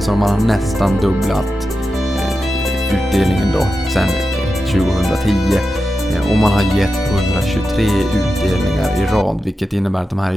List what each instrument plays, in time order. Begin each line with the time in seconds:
Already playing: sub bass A1, string section G3 C4 E4 A4, felt piano E4 G4 A4 C5
0.03 felt piano E4, shaker
0.27 felt piano G4, shaker
0.39 shaker
0.51 felt piano E4, shaker
0.63 mid tom
0.75 felt piano C5, shaker
0.87 mid tom, shaker
0.99 felt piano A4, shaker
1.22 felt piano E4, shaker
1.35 shaker
1.46 felt piano E4, shaker
1.70 felt piano G4, shaker
1.83 shaker
1.93 sub bass C2, felt piano E4, violin D5, shaker
2.18 felt piano G5, shaker
2.30 shaker
2.41 felt piano E4, violin E5, shaker
2.65 felt piano C5, shaker
2.78 shaker
2.89 felt piano B4, violin G5, shaker
3.13 felt piano E4, shaker
3.25 mid tom, shaker
3.37 felt piano E4, violin F#5, shaker
3.48 string section B4
3.60 felt piano G5, mid tom, shaker
3.73 shaker
3.84 felt piano E4, violin E5, shaker
4.08 felt piano C5, shaker
4.20 shaker
4.32 felt piano B4, violin D5, shaker
4.44 mid tom
4.55 felt piano E4, shaker
4.68 violin C5, mid tom, shaker
4.79 felt piano E4, violin D5, shaker
5.03 violin B4, felt piano G5, shaker
5.15 shaker
5.27 felt piano E4, violin B4, shaker
5.51 felt piano C5, shaker
5.63 shaker
5.74 sub bass B1, string section F#3, felt piano B4, violin D5, shaker
5.85 string section B3
5.99 felt piano D4, shaker
6.11 shaker
6.22 felt piano D4, violin E5, shaker
6.46 felt piano B5, shaker
6.58 shaker
6.70 felt piano D4, violin F#5, shaker
6.74 string section D4
6.93 felt piano D5, shaker
7.06 mid tom, shaker
7.17 felt piano B4, violin E5, shaker
7.41 felt piano D4, violin D5, mid tom, shaker
7.53 shaker
7.64 felt piano D4, violin D5, shaker
7.88 felt piano B5, shaker
8.00 shaker
8.12 felt piano D4, shaker
8.24 mid tom
8.36 felt piano D5, shaker
8.48 mid tom, shaker
8.60 felt piano B4, shaker
8.84 felt piano F#5, shaker
8.96 shaker
9.07 violin B4, felt piano F#5, shaker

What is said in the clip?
Så man har nästan dubblat eh, utdelningen då sedan eh, 2010. Eh, och man har gett 123 utdelningar i rad, vilket innebär att de här är